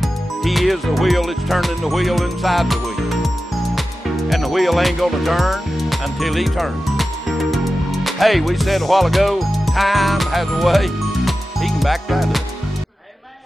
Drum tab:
CC |----------------|----------------|----------------|----------------|
HH |xx-xxx-xxx-xxx-x|xx-xxx-xxx-xxx-x|xx-xxx-xxx-xxx-x|xx-xxx-xxx-xxx-x|
CP |----x-------x---|----x-------x---|----x-------x---|----x-------x---|
BD |o---o---o---o---|o---o---o---o---|o---o---o---o---|o---o-----------|

CC |x---------------|----------------|
HH |xx-xxx-xxx-xxx-x|xx-xxx-xxx-xxx-x|
CP |----x-------x---|----x-------x---|
BD |o---o---o---o---|o---o---o---o---|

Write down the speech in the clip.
He is the wheel that's turning the wheel inside the wheel. And the wheel ain't going to turn until He turns it. Hey, we said a while ago, time has a way. He can back that up.